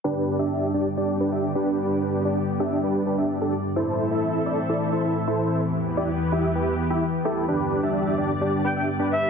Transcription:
<<
  \new Staff \with { instrumentName = "Flute" } { \time 4/4 \key g \major \tempo 4 = 129 r1 | r1 | r1 | r1 |
r2 r8 g''16 g''16 r8 e''8 | }
  \new Staff \with { instrumentName = "Supersaw synth" } { \time 4/4 \key g \major <d' g' b'>8. <d' g' e''>8. <d' g' d''>16 r16 <d' g' d''>8 <d' g' b'>16 <d' g' e''>16 r16 <d' g' b'>8.~ | <d' g' b'>8. <d' g' d''>16 r8 <d' g' e''>8 <d' g' b'>8 <d' g' b'>16 <d' g' e''>8 <d' g' a'>16 r8 | <e' a' c''>8. <e' a' e''>8. <e' a' d''>16 r16 <e' a' d''>8 <e' a' c''>16 <e' a' e''>16 r16 <e' a' c''>8. | r8. <e' g' d''>16 r8 <e' g' e''>8 <e' g' b'>8 r16 <e' g' e''>16 r8 <e' g' a'>8 |
<d' g' b'>8. <d' g' e''>8. <d' g' d''>16 r16 <d' g' d''>8 <d' g' b'>16 <d' g' e''>16 r16 <d' g' b'>8. | }
  \new Staff \with { instrumentName = "Analog synth pad" } { \time 4/4 \key g \major << { <g, b g' d''>1~ | <g, b g' d''>1 | <a, c' a' e''>1 | <e, b g' b'>1 |
<g, b g' d''>1 | } \\ { d1~ | d1 | e1~ | e1 |
d1 | } >> }
>>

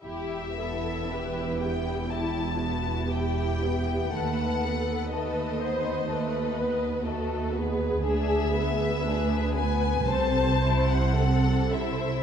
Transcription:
<<
  \new Staff \with { instrumentName = "Violin section" } { \time 4/4 \key e \minor \tempo 4 = 59 e''4. g''8 a''4 g''4 | fis''4 dis''2~ dis''8 r8 | e''4. gis''8 a''8. fis''8. e''8 | }
  \new Staff \with { instrumentName = "Viola section" } { \time 4/4 \key e \minor g'8 a'8 b'8 g'8 e'8 fis'8 g'4 | b'8 a'8 b'8 c''8 b'4 fis'8 gis'8~ | gis'4 b'8 b'8 c''4 a'4 | }
  \new Staff \with { instrumentName = "Violin section" } { \time 4/4 \key e \minor <e' g'>8 <b e'>8 <e' g'>8 <b e'>8 <e' g'>8 <b e'>8 <e' g'>8 <b e'>8 | <a a'>8 <b b'>8 <a a'>8 <b b'>8 <a a'>8 <b b'>8 <a a'>8 <b b'>8 | <d' gis'>8 <b b'>8 <d' gis'>8 <b b'>8 <c' a'>8 <e' c''>8 <c' a'>8 <e' c''>8 | }
  \new Staff \with { instrumentName = "Cello section" } { \clef bass \time 4/4 \key e \minor e,1 | dis,1 | d,2 c2 | }
  \new Staff \with { instrumentName = "Double bass section" } { \clef bass \time 4/4 \key e \minor e,,1 | dis,1 | d,2 c,2 | }
>>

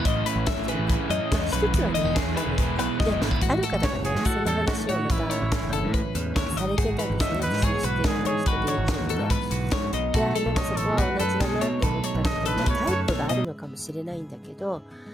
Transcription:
<<
  \new Staff \with { instrumentName = "Clean electric guitar" } { \time 4/4 \key e \major \tempo 4 = 143 dis''8 b'8 e''8 b'4 dis''4 b'8~ | b'8 dis''8 gis'8 b'4 b'8 dis''8 b'8 | fis'8 a'8 cis''4 fis'8 a'4 cis''8 | b'8 cis''4 a'8 b'4 cis''8 dis''8 |
gis'8 b'8 dis''4 gis'8 b'4 cis''8 | b'8 cis''4 a'8 b'4 cis''8 dis''8 | fis'8 a'8 cis''4 fis'8 a'4 cis''8 | b'8 cis''4 a'8 b'4 cis''8 dis''8 | }
  \new Staff \with { instrumentName = "Trumpet" } { \time 4/4 \key e \major r1 | r1 | r4 cis''8 gis'8 a'8 a'8 fis'8 fis'8 | e'2 r2 |
r4 e''8 b'8 cis''8 b'8 gis'8 gis'8 | fis'2 r2 | r4 dis''8 a'8 b'8 b'8 gis'8 r8 | r4 dis''8 b'8 cis''8 cis''8 a'8 r8 | }
  \new Staff \with { instrumentName = "Clean electric guitar" } { \time 4/4 \key e \major << { r8 cis'4 gis'4 cis'4. | r8 a16 b8. gis'4 b4 a16 b16 | e'8 fis'8 e'8 fis'8 e'8 cis'8 e'4 | cis'8 cis'8 cis'8 cis'8 e'8 cis'8 e'16 fis'16 dis'8 |
fis'8 dis'8 fis'8 dis'8 b8 fis'4 dis'8 | dis'8 dis'8 dis'8 dis'8 b8 fis'4 dis'8 | a'8 dis'8 a'8 dis'8 a8 a'4 dis'8 | a'8 dis'8 a'8 dis'8 a8 a'4 dis'8 | } \\ { <a, e>4. e4 e8 gis,8 fis,8 | e,4. e4 b,4. | a,4 e4. e4. | a,4 e4. e4 gis,8~ |
gis,8 e4. gis,4. gis,8~ | gis,8 e4. gis,4. b,8~ | b,8 fis4. fis,4. b,8~ | b,8 fis4. fis,4. b,8 | } >> }
  \new Staff \with { instrumentName = "Overdriven electric guitar" } { \time 4/4 \key e \major <a, e a cis' e'>8 <a cis' e'>8 <e a cis' e'>8 <a, e a cis' e'>8 <e a cis' e'>8 <a cis' e'>8 <a, e a cis' e'>8 <a cis' e'>8 | <e gis b e'>8 <gis b e'>8 <e gis b e'>8 <e gis b e'>8 <e gis b e'>8 <gis b e'>8 <e gis b e'>8 <gis b e'>8 | r1 | r1 |
r1 | r1 | r1 | r1 | }
  \new Staff \with { instrumentName = "Picked electric bass" } { \clef bass \time 4/4 \key e \major a,,8 r16 a,,16 r16 a,,8 a,,8 r16 fis,16 r16 e,8 b,,8 | e,,8. e,,8 e,16 r16 e,,8. b,,16 r16 fis,,8 gis,,8 | a,,8 r16 a,,8 fis,,8 a,8 r16 e,8 a,8 a,8 | a,,8 r16 a,,8 fis,,8 a,8 r16 e,8 dis,8 gis,,8 |
gis,,8 r16 gis,,8 dis,8 gis,8 r16 b,,8 gis,8 gis,8 | gis,,8 r16 gis,,8 dis,8 gis,8 r16 b,,8 gis,8 b,,8 | b,,8 r16 b,,8 a,,8 b,8 r16 fis,8 b,8 b,8 | b,,8 r16 b,,8 a,,8 b,8 r16 fis,8 r8 b,8 | }
  \new DrumStaff \with { instrumentName = "Drums" } \drummode { \time 4/4 <hh bd>8 hh8 <hh bd sn>8 hh8 <hh bd>8 hh8 <hh bd sn>8 hh8 | <hh bd>8 hh8 <hh bd sn>8 hh8 <hh bd>8 hh8 <bd sn>8 sn16 bd16 | <hh bd>8 hh8 <hh bd sn>8 hh16 sn16 <hh bd>8 hh8 <hh bd sn>8 hh8 | <hh bd>8 hh8 <hh bd sn>8 hh8 <hh bd>8 hh8 <hh bd sn>8 hh8 |
<hh bd>8 hh8 <hh bd sn>8 hh16 sn16 <hh bd>8 hh8 <hh bd sn>8 hh8 | <hh bd>8 hh8 <hh bd sn>8 hh8 <hh bd>8 hh8 <hh bd sn>8 hh8 | <hh bd>8 hh8 <hh bd sn>8 hh8 <hh bd>8 hh8 <hh bd sn>8 hh8 | <hh bd>8 hh8 <hh bd sn>8 hh16 sn16 <hh bd>8 hh8 <hh bd sn>8 hh8 | }
>>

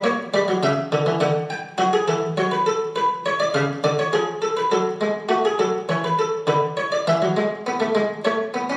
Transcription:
<<
  \new Staff \with { instrumentName = "Harpsichord" } { \time 3/4 \key fis \phrygian \tempo 4 = 102 cis''8 d''8 e''4 fis''8 g''8 | fis'16 gis'16 a'8 cis''16 b'16 a'8 b'8 cis''16 d''16 | eis''8 d''16 cis''16 gis'8 a'16 b'16 a'4 | fis'16 gis'16 a'8 cis''16 b'16 a'8 b'8 cis''16 d''16 |
e''2 cis''4 | }
  \new Staff \with { instrumentName = "Harpsichord" } { \clef bass \time 3/4 \key fis \phrygian ais8 g16 fis16 cis8 d16 e16 d4 | fis8 e8 fis2 | cis8 d8 eis4 fis8 gis8 | a8 fis8 e4 d4 |
e16 fis16 gis8 b16 a16 gis8 a8 b16 cis'16 | }
>>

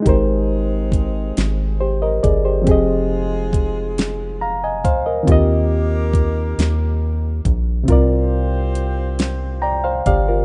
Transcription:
<<
  \new Staff \with { instrumentName = "Reed electric piano" } { \time 6/8 \key aes \lydian \tempo 4. = 46 << { r2 <g' c''>16 <bes' ees''>16 <aes' d''>16 <g' c''>16~ | <g' c''>16 r4. r16 <f'' bes''>16 <ees'' aes''>16 <c'' f''>16 <bes' ees''>16~ | <bes' ees''>16 r2 r8. | r2 <d'' g'' bes''>16 <c'' f''>16 <g' d'' f''>16 <f' bes'>16 | } \\ { <aes ees' g' bes' c''>2. | <f c' g' aes' ees''>2. | <ees c' f' g' ees''>2. | <c c' f' bes' d''>2. | } >> }
  \new Staff \with { instrumentName = "Horn section" } { \time 6/8 \key aes \lydian <aes c' ees' aes'>2~ <aes c' ees' aes'>8 r8 | <aes ees' f' aes'>2~ <aes ees' f' aes'>8 r8 | <bes ees' g' bes'>2~ <bes ees' g' bes'>8 r8 | <c' f' g' c''>2~ <c' f' g' c''>8 r8 | }
  \new Staff \with { instrumentName = "Analog synth bass" } { \clef bass \time 6/8 \key aes \lydian aes,,4. aes,,4 g,,8 | f,,2~ f,,8 d,8 | ees,4. ees,4 bes,,8 | c,2~ c,8 g,,8 | }
  \new DrumStaff \with { instrumentName = "Drums" } \drummode { \time 6/8 <hh bd>4 <hh bd>8 <hh sn>4 <hh bd>8 | <hh bd>4 <hh bd>8 <hh sn>4 <hh bd>8 | <hh bd>4 <hh bd>8 <hh sn>4 <hh bd>8 | <hh bd>4 hh8 <hh sn>4 <hh bd>8 | }
>>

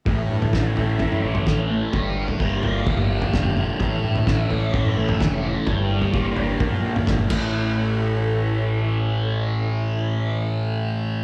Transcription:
<<
  \new Staff \with { instrumentName = "String machine" } { \time 4/4 \tempo 4 = 128 << { <a' e''>1 | <bes' f''>1 | <a' e''>1 | <bes' f''>2.~ <bes' f''>8 <e' a' cis'' e''>8~ |
<e' a' cis'' e''>1~ | <e' a' cis'' e''>1 | } \\ { <e' cis''>1 | <g' d''>1 | <e' cis''>1 | <g' d''>2 <f' d''>4. r8 |
r1 | r1 | } >> }
  \new Staff \with { instrumentName = "Distorted electric guitar" } { \time 4/4 a,4 cis'8 e'8 cis'8 a8 e8 a8 | g,4 bes8 f'8 bes8 f8 d8 f8 | a,4 cis'8 e'8 cis'8 a8 e8 a8 | g,4 bes8 d'8 bes,8 f8 bes,8 <a, e a>8~ |
<a, e a>1~ | <a, e a>1 | }
  \new Staff \with { instrumentName = "Harmonium" } { \clef bass \time 4/4 a,1~ | a,1~ | a,1~ | a,2.~ a,8 a,8~ |
a,1~ | a,1 | }
  \new Staff \with { instrumentName = "Picked electric bass" } { \clef bass \time 4/4 a,,8 g,8 a,,8 a,,8 a,8 a,,8 a,,4 | g,,4 g,,8 g,,8 g,,4 f,,4 | a,,8 g,8 a,,8 a,,8 a,8 a,,8 f,,4 | g,,4 g,,8 g,,8 bes,,4 g,,8 a,,8~ |
a,,1~ | a,,1 | }
  \new DrumStaff \with { instrumentName = "Drums" } \drummode { \time 4/4 <bd tomfh>8. tomfh16 <bd sn>8 tomfh8 <bd tomfh>16 toml8 <tomfh toml>16 <bd sn>4 | <bd tomfh>8. tomfh16 bd8 tomfh8 <bd tomfh>16 toml8 <tomfh toml>16 <bd sn>16 toml16 toml8 | <bd tomfh>8. tomfh16 <bd sn>8 tomfh8 <bd tomfh>16 toml8 <tomfh toml>16 <bd sn>4 | <bd tomfh>8. tomfh16 bd8 tomfh8 <bd tomfh>16 toml8 <tomfh toml>16 <bd sn>16 toml16 <cymc bd>8 |
r4 r4 r4 r4 | r4 r4 r4 r4 | }
>>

